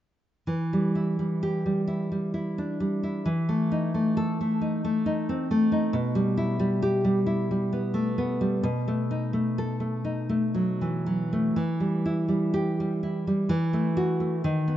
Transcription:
0.47 3.23 E3 soft
0.73 1.18 G3 soft
0.95 1.86 E4 soft
1.19 1.64 G3 soft
1.43 1.80 G4 medium
1.66 2.10 G3 soft
1.88 2.33 E4 soft
2.12 2.79 G3 soft
2.34 3.02 E4 soft
2.58 3.28 D4 soft
2.80 3.27 G3 soft
3.03 3.27 E4 soft
3.26 5.89 E3 medium
3.49 3.93 A3 soft
3.72 4.60 D#4 soft
3.94 4.39 A3 soft
4.17 4.53 A4 medium
4.41 4.83 A3 soft
4.61 5.05 D#4 soft
4.85 5.50 A3 soft
5.06 5.71 D#4 soft
5.29 5.95 C4 soft
5.51 5.95 A3 soft
5.72 5.94 D#4 soft
5.93 8.61 B2 medium
6.15 6.58 G3 medium
6.37 7.25 E4 medium
6.60 7.03 G3 medium
6.82 7.19 G4 medium
7.05 7.50 G3 medium
7.26 8.65 E4 medium
7.51 8.40 G3 soft
7.73 8.17 B3 soft
7.94 8.65 A3 soft
8.18 8.65 B3 soft
8.41 8.65 G3 soft
8.63 11.50 B2 medium
8.88 9.32 A3 soft
9.11 10.03 D#4 medium
9.33 9.79 A3 soft
9.58 9.96 A4 medium
9.80 10.28 A3 soft
10.05 11.55 D#4 soft
10.29 11.31 A3 soft
10.54 11.05 F#3 soft
10.81 11.55 E3 soft
11.06 11.56 F#3 soft
11.33 11.56 A3 soft
11.56 13.45 E3 medium
11.80 12.27 G3 soft
12.06 13.02 E4 soft
12.28 12.79 G3 soft
12.54 12.92 G4 medium
12.80 13.26 G3 soft
13.03 13.50 E4 soft
13.27 13.50 G3 soft
13.49 14.41 E3 medium
13.73 14.19 A3 soft
13.97 14.34 F#4 medium
14.20 14.44 A3 soft
14.44 14.77 D#3 medium
14.68 14.77 B3 soft

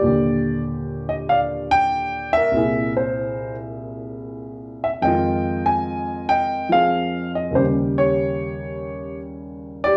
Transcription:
0.00 2.52 D#2 medium
0.00 2.52 A#2 soft
0.00 0.62 D5 medium
0.05 2.54 D3 soft
0.05 2.55 G4 medium
1.09 1.14 D#5 medium
1.29 2.51 D5 medium
1.29 1.39 F5 medium
1.71 2.30 G5 loud
2.33 2.92 E5 loud
2.37 3.56 A#4 medium
2.51 5.02 C2 soft
2.51 5.03 A#2 soft
2.51 5.04 E4 soft
2.57 5.05 G#4 soft
2.97 3.55 C5 medium
4.84 4.89 E5 medium
5.02 7.52 F2 medium
5.02 7.51 D#3 medium
5.02 7.54 G#3 soft
5.02 6.25 D#5 medium
5.02 5.67 G5 medium
5.07 7.55 F4 medium
5.66 6.24 G#5 medium
6.29 7.34 D#5 medium
6.29 6.68 G5 loud
6.69 7.52 F3 soft
6.69 7.53 C4 soft
6.69 7.54 G#4 medium
6.69 7.30 F5 medium
7.35 7.54 D#5 medium
7.51 9.96 D#2 soft
7.51 9.96 D#3 soft
7.51 9.96 G3 soft
7.55 9.96 C#3 medium
7.55 7.97 G4 medium
7.55 7.64 C5 medium
7.98 9.18 G4 soft
7.98 9.17 C#5 medium
9.84 9.96 G4 medium
9.84 9.96 D5 loud

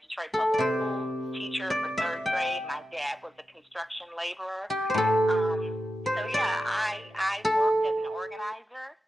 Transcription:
0.34 2.53 A4 soft
0.54 1.70 D5 soft
0.58 3.86 C3 soft
0.58 2.59 C5 medium
1.70 3.55 D5 medium
1.98 2.60 E5 medium
2.26 2.60 G5 medium
2.60 3.81 E5 medium
4.70 7.06 G4 medium
4.90 6.05 C5 soft
4.94 8.25 A2 medium
4.94 7.17 A4 medium
6.06 8.04 C5 medium
6.34 8.19 D5 medium
7.45 8.53 A4 medium

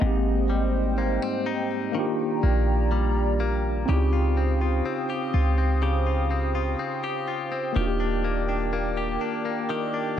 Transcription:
0.00 1.18 G#1 loud
0.00 2.05 G#2 medium
0.00 0.11 G#3 medium
0.00 1.90 A#3 medium
0.00 1.91 C4 medium
0.00 1.46 D#4 medium
0.00 1.92 D#4 medium
0.00 1.09 G4 medium
0.00 1.93 C5 medium
0.00 0.46 D#5 medium
0.00 1.91 D#5 medium
0.00 3.85 G5 medium
0.06 1.94 G4 medium
0.50 2.91 G3 medium
0.98 1.22 A#3 medium
0.98 2.04 C5 medium
1.22 2.05 C4 medium
1.46 3.92 D#4 medium
1.92 3.88 D#3 medium
1.92 3.83 A#3 medium
1.92 3.84 D4 medium
1.92 3.86 D5 medium
1.92 3.86 A#5 medium
1.97 3.86 F4 medium
1.97 3.87 G4 medium
2.43 3.84 A#1 loud
2.43 3.39 A#3 medium
2.92 4.16 G3 medium
3.40 3.98 A#3 medium
3.85 4.81 C#2 loud
3.85 5.81 C#3 medium
3.85 7.70 C4 medium
3.85 7.71 D#4 medium
3.85 7.72 C5 medium
3.85 7.72 F5 medium
3.85 5.80 G5 medium
3.85 7.72 D#6 medium
3.89 3.96 E4 medium
3.89 5.09 G4 medium
3.93 7.76 F4 medium
3.93 7.74 G4 medium
4.13 4.60 F4 medium
4.37 4.84 C4 medium
4.61 5.33 F4 medium
4.85 5.57 C4 medium
5.10 5.82 G4 medium
5.34 6.75 C#2 loud
5.34 6.05 F4 medium
5.58 6.29 C4 medium
5.82 7.85 C#3 medium
5.82 7.03 G4 medium
5.82 7.74 G5 medium
6.07 6.54 F4 medium
6.31 6.78 C4 medium
6.55 7.27 F4 medium
6.79 7.50 C4 medium
7.04 7.76 G4 medium
7.28 7.86 F4 medium
7.52 7.85 C4 medium
7.72 9.17 D#1 loud
7.72 9.69 D#3 medium
7.72 10.19 A#3 medium
7.72 10.19 D4 medium
7.72 8.97 G4 medium
7.72 10.19 A#4 medium
7.72 10.19 D5 medium
7.72 10.19 G5 medium
7.72 10.19 D6 medium
7.78 10.19 F4 medium
7.78 7.85 F#4 medium
7.87 10.19 G4 medium
8.00 8.48 D4 medium
8.24 8.72 A#3 medium
8.49 9.21 D4 medium
8.73 9.45 A#3 medium
8.97 9.70 G4 medium
9.21 9.93 D4 medium
9.45 10.17 A#3 medium
9.69 10.19 D#3 medium
9.69 10.19 G4 medium
9.94 10.19 D4 medium

